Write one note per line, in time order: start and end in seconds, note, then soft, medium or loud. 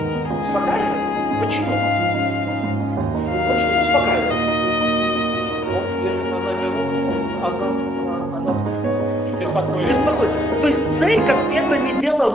0.00 0.32 D#2 soft
0.00 0.32 D#3 soft
0.00 0.33 G#3 soft
0.00 0.14 B3 soft
0.00 0.30 B3 soft
0.00 0.14 D#4 soft
0.00 0.30 D#4 soft
0.00 0.29 A#4 medium
0.00 2.96 D#5 soft
0.14 0.28 B3 soft
0.14 0.29 D#4 soft
0.30 0.46 C#2 soft
0.30 2.98 G#3 soft
0.30 2.98 F4 soft
0.30 1.62 G#4 medium
0.48 0.62 C#4 soft
0.48 0.62 D#4 soft
0.64 0.90 F3 soft
0.81 1.11 C#4 soft
0.81 1.11 D#4 soft
1.15 1.30 C#4 soft
1.15 1.30 D#4 soft
1.31 1.59 G#2 soft
1.49 1.64 C#4 soft
1.49 1.64 D#4 soft
1.65 1.83 G#2 soft
1.65 2.62 F5 medium
1.83 1.97 C#4 soft
1.83 1.98 D#4 soft
1.99 2.25 F3 soft
2.14 2.44 C#4 soft
2.14 2.44 D#4 soft
2.47 2.62 C#4 soft
2.47 2.63 D#4 soft
2.64 2.91 G#2 soft
2.80 2.95 C#4 soft
2.80 2.95 D#4 soft
2.97 3.13 D#2 medium
2.97 8.48 A#3 soft
2.97 8.48 F#4 soft
2.97 5.63 D#5 soft
3.14 3.29 A#3 soft
3.14 3.29 D#4 soft
3.29 3.58 F#3 soft
3.29 4.32 F5 medium
3.46 3.77 A#3 soft
3.46 3.77 D#4 soft
3.80 3.95 A#3 soft
3.80 3.95 D#4 soft
3.96 4.23 A#2 soft
4.13 4.29 A#3 soft
4.13 4.29 D#4 soft
4.30 4.47 A#2 soft
4.30 5.67 D#5 medium
4.47 4.62 A#3 soft
4.47 4.63 D#4 soft
4.63 4.91 F#3 soft
4.80 5.11 A#3 soft
4.80 5.12 D#4 soft
5.15 5.31 A#3 soft
5.15 5.31 D#4 soft
5.33 5.60 A#2 soft
5.50 5.66 A#3 soft
5.50 5.66 D#4 soft
5.67 5.84 F#2 soft
5.67 8.10 A#4 medium
5.67 8.49 C#5 soft
5.84 6.01 A#3 soft
5.84 6.01 C#4 soft
6.03 6.31 F#3 soft
6.21 6.53 A#3 soft
6.21 6.53 C#4 soft
6.57 6.72 A#3 soft
6.57 6.73 C#4 soft
6.74 7.02 C#3 soft
6.91 7.07 A#3 soft
6.91 7.07 C#4 soft
7.08 7.26 C#2 soft
7.27 7.43 A#3 soft
7.27 7.43 C#4 soft
7.44 7.72 F#3 soft
7.61 7.93 A#3 soft
7.61 7.93 C#4 soft
7.96 8.12 A#3 soft
7.96 8.12 C#4 soft
8.14 8.41 C#3 soft
8.31 8.47 A#3 soft
8.31 8.47 C#4 soft
8.48 8.65 G#2 medium
8.48 11.14 B3 soft
8.48 11.14 D#4 soft
8.48 12.01 D#5 medium
8.66 8.81 D#4 soft
8.66 8.81 G#4 soft
8.83 9.10 B3 soft
8.83 9.80 C#5 medium
9.00 9.30 D#4 soft
9.00 9.30 G#4 soft
9.33 9.48 D#4 soft
9.33 9.48 G#4 soft
9.50 9.77 D#3 soft
9.68 9.83 D#4 soft
9.68 9.83 G#4 soft
9.83 10.00 D#2 soft
9.83 10.18 G#4 medium
9.83 10.46 B4 medium
10.02 10.16 D#4 soft
10.02 10.17 G#4 soft
10.16 10.45 B3 soft
10.16 11.16 D#4 medium
10.36 10.65 D#4 soft
10.36 10.65 G#4 soft
10.52 11.14 A#4 medium
10.70 10.84 D#4 soft
10.70 10.84 G#4 soft
10.86 11.11 D#3 soft
11.01 11.16 D#4 soft
11.01 11.16 G#4 soft
11.17 11.34 C#2 medium
11.17 12.01 G#3 medium
11.17 11.50 F4 medium
11.17 12.01 G#4 medium
11.17 12.01 F5 medium
11.35 11.50 D#4 soft
11.35 11.50 F4 soft
11.51 11.78 C#4 soft
11.51 11.87 F#4 medium
11.68 11.98 D#4 soft
11.68 11.98 F4 medium
11.86 12.01 F4 medium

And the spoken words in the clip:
Успокаивает? Почему? Почему успокаивает? Бог держит над нами руку, Он от нас, а, о нас Беспокоится. То есть церковь это не дело